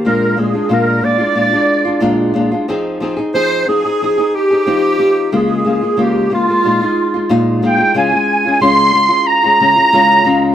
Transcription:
0.05 0.35 A#2 medium
0.05 0.36 G#3 medium
0.05 0.37 D4 medium
0.05 0.38 F4 medium
0.05 0.40 A#4 medium
0.36 0.54 A#2 medium
0.36 0.54 G#3 medium
0.36 0.53 D4 medium
0.36 0.52 F4 medium
0.36 0.74 G#4 medium
0.53 0.68 G#3 soft
0.53 0.69 D4 soft
0.53 0.70 F4 soft
0.69 1.01 A#2 medium
0.69 1.02 G#3 medium
0.69 1.02 D4 medium
0.69 1.03 F4 medium
0.69 1.06 A#4 medium
1.02 1.19 A#2 medium
1.02 1.20 G#3 soft
1.02 1.18 D4 soft
1.02 1.17 F4 medium
1.02 2.36 D5 medium
1.18 1.34 G#3 soft
1.18 1.36 D4 soft
1.18 1.36 F4 medium
1.35 1.52 A#2 medium
1.35 1.53 G#3 medium
1.35 1.52 D4 medium
1.35 1.49 F4 medium
1.51 1.86 G#3 soft
1.51 1.86 D4 soft
1.51 1.84 F4 medium
1.85 2.00 G#3 soft
1.85 2.01 D4 soft
1.85 2.01 F4 medium
2.00 2.32 A#2 medium
2.00 2.34 G#3 medium
2.00 2.35 D4 medium
2.00 2.35 F4 loud
2.34 2.51 A#2 medium
2.34 2.52 G#3 medium
2.34 2.52 D4 medium
2.34 2.50 F4 medium
2.52 2.68 G#3 soft
2.52 2.68 D4 soft
2.52 2.68 F4 medium
2.68 2.99 F3 medium
2.68 3.00 C4 medium
2.68 3.01 D#4 medium
2.68 3.02 G#4 medium
3.00 3.17 F3 medium
3.00 3.18 C4 medium
3.00 3.17 D#4 medium
3.00 3.15 G#4 medium
3.17 3.33 C4 soft
3.17 3.34 D#4 soft
3.17 3.34 G#4 medium
3.34 3.66 F3 medium
3.34 3.67 C4 medium
3.34 3.67 D#4 medium
3.34 3.68 G#4 medium
3.34 3.65 C5 loud
3.67 3.84 F3 soft
3.67 3.84 C4 medium
3.67 3.85 D#4 soft
3.67 4.36 G#4 loud
3.67 3.84 G#4 medium
3.85 4.02 C4 soft
3.85 4.01 D#4 soft
3.85 4.01 G#4 soft
4.02 4.18 F3 soft
4.02 4.18 C4 medium
4.02 4.18 D#4 medium
4.02 4.17 G#4 medium
4.18 4.52 C4 soft
4.18 4.51 D#4 medium
4.18 4.49 G#4 medium
4.35 5.33 G4 loud
4.51 4.66 C4 soft
4.51 4.66 D#4 soft
4.51 4.67 G#4 soft
4.67 4.98 F3 medium
4.67 4.98 C4 medium
4.67 4.99 D#4 medium
4.99 5.32 F3 medium
4.99 5.32 C4 medium
4.99 5.33 D#4 medium
5.32 5.63 C#3 medium
5.32 5.65 G#3 medium
5.32 5.66 A#3 medium
5.32 5.66 F4 medium
5.32 6.03 G#4 medium
5.65 5.81 C#3 medium
5.65 5.82 G#3 medium
5.65 5.82 A#3 medium
5.65 5.80 F4 medium
5.81 5.96 G#3 soft
5.81 5.97 A#3 soft
5.81 5.98 F4 soft
5.97 6.29 C#3 medium
5.97 6.30 G#3 medium
5.97 6.31 A#3 medium
5.97 6.31 F4 medium
6.02 6.33 G4 medium
6.30 6.47 C#3 soft
6.30 6.47 G#3 medium
6.30 6.48 A#3 soft
6.30 6.47 F4 medium
6.34 7.61 F4 medium
6.48 6.64 G#3 soft
6.48 6.65 A#3 soft
6.48 6.64 F4 soft
6.64 6.80 A#2 medium
6.64 6.81 G#3 medium
6.64 6.82 D#4 medium
6.64 6.80 F4 medium
6.82 7.15 G#3 soft
6.82 7.14 D#4 soft
6.82 7.13 F4 medium
7.14 7.29 G#3 soft
7.14 7.30 D#4 soft
7.14 7.30 F4 medium
7.30 7.61 A#2 medium
7.30 7.62 G#3 medium
7.30 7.63 D#4 loud
7.30 7.63 F4 loud
7.62 7.79 A#2 medium
7.62 7.80 G#3 medium
7.62 7.79 D#4 medium
7.62 7.77 F4 medium
7.62 7.95 G5 medium
7.78 7.94 G#3 medium
7.78 7.95 D#4 medium
7.78 7.95 F4 medium
7.94 8.12 C#3 medium
7.94 8.12 G#3 medium
7.94 8.12 C#4 medium
7.94 8.10 F4 medium
7.94 8.59 G#5 medium
8.12 8.46 G#3 soft
8.12 8.45 C#4 soft
8.12 8.43 F4 medium
8.45 8.60 G#3 medium
8.45 8.61 C#4 soft
8.45 8.61 F4 soft
8.60 8.92 C#3 medium
8.60 8.93 G#3 medium
8.60 8.93 C#4 medium
8.60 8.94 F4 medium
8.60 9.28 C6 loud
8.93 9.10 C#3 medium
8.93 9.10 G#3 medium
8.93 9.09 C#4 soft
8.93 9.08 F4 medium
9.09 9.44 G#3 soft
9.09 9.43 C#4 soft
9.09 9.42 F4 medium
9.27 10.54 A#5 loud
9.43 9.60 G#3 medium
9.43 9.60 C#4 medium
9.43 9.60 F4 medium
9.60 9.77 C#3 medium
9.60 9.77 G#3 medium
9.60 9.76 C#4 medium
9.60 9.75 F4 medium
9.76 9.91 G#3 soft
9.76 9.92 C#4 soft
9.76 9.93 F4 soft
9.92 10.23 C#3 medium
9.92 10.24 G#3 medium
9.92 10.25 C#4 medium
9.92 10.26 F4 loud
10.24 10.54 C#3 medium
10.24 10.54 G#3 medium
10.24 10.54 C#4 medium
10.24 10.54 F4 medium

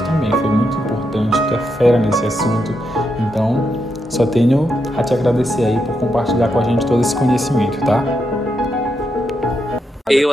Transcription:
0.00 0.31 F#2 medium
0.00 0.29 D#5 medium
0.00 0.32 D#6 medium
0.32 0.80 C#3 soft
0.32 0.80 G#3 soft
0.32 0.80 C#4 medium
0.32 1.05 C#5 medium
0.32 1.09 C#6 medium
0.85 1.31 C#3 soft
0.85 1.31 G#3 soft
0.85 1.31 C#4 soft
1.32 1.84 C#2 medium
1.32 2.08 D#5 medium
1.32 2.11 D#6 loud
1.85 2.36 E3 soft
1.85 2.35 G#3 soft
1.85 2.36 B3 soft
2.12 2.38 C#5 medium
2.12 2.39 C#6 medium
2.39 2.92 E3 soft
2.39 2.92 G#3 soft
2.39 2.93 B3 soft
2.39 2.92 B4 medium
2.39 2.96 B5 medium
2.95 3.52 B1 soft
2.95 4.09 G#4 soft
2.95 4.12 G#5 medium
3.55 4.09 D#3 soft
3.55 4.09 G#3 soft
3.55 4.09 B3 soft
4.13 4.66 D#3 soft
4.13 4.66 G#3 soft
4.13 4.67 B3 soft
4.70 6.25 C#2 soft
4.70 4.91 G#5 soft
4.84 5.05 G#4 soft
4.97 5.40 G#3 soft
4.97 5.18 E5 soft
5.10 5.32 G#4 soft
5.23 5.66 E3 soft
5.23 5.45 B4 soft
5.37 5.59 G#4 soft
5.49 5.92 G#3 soft
5.49 5.71 G#5 soft
5.64 5.77 F#5 soft
5.76 6.18 B3 soft
5.76 5.97 G#5 soft
5.89 6.10 G#4 soft
6.02 6.28 G#3 soft
6.02 6.15 A4 soft
6.15 6.28 G#4 soft
6.28 7.77 F#2 soft
6.28 6.49 G#5 soft
6.41 6.62 G#4 soft
6.53 6.95 G#3 soft
6.53 6.75 F#5 soft
6.65 6.87 G#4 soft
6.77 7.19 C#3 soft
6.77 6.99 C#5 soft
6.90 7.11 G#4 soft
7.03 7.45 G#3 soft
7.03 7.24 G#5 medium
7.15 7.29 F#5 soft
7.28 7.70 C#4 soft
7.28 7.50 G#5 soft
7.41 7.63 G#4 soft
7.54 7.81 G#3 soft
7.54 7.68 A4 soft
7.68 7.81 G#4 soft
7.82 9.40 C#2 medium
7.82 8.02 G#5 medium
7.94 8.15 G#4 medium
8.06 8.49 B3 soft
8.06 8.28 E5 medium
8.20 8.41 G#4 soft
8.32 8.75 G#3 soft
8.32 8.54 B4 soft
8.46 8.68 G#4 medium
8.58 9.03 B3 soft
8.58 8.81 G#5 medium
8.72 8.87 F#5 soft
8.85 9.09 G#5 soft
8.99 9.23 G#4 soft
9.14 9.44 B3 soft
9.14 9.29 A4 soft
9.28 9.43 G#4 soft
9.43 9.79 B1 soft
9.43 9.67 G#5 soft
9.58 9.79 G#4 soft
9.72 9.79 B3 soft
9.72 9.79 D#5 soft

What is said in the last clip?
também. Foi muito importante, tu é fera nesse assunto. Então, só tenho a te agradecer aí por compartilhar com a gente todo esse conhecimento, tá? Eu